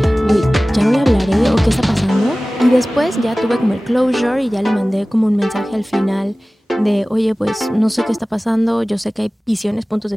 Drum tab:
HH |xxoxxxoxxxoxxxox|----------------|----------------|----------------|
SH |xxxxxxxxxxxxxxxx|----------------|----------------|----------------|
CP |----x-----------|----------------|----------------|----------------|
SD |----o---oo-ooooo|----------------|----------------|----------------|
BD |o---o---o---o---|----------------|----------------|----------------|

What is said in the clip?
güey, ya no le hablaré o qué está pasando, y después ya tuve como el closure y ya le mandé como un mensaje al final de, oye, pues no sé qué está pasando, yo sé que hay visiones, puntos de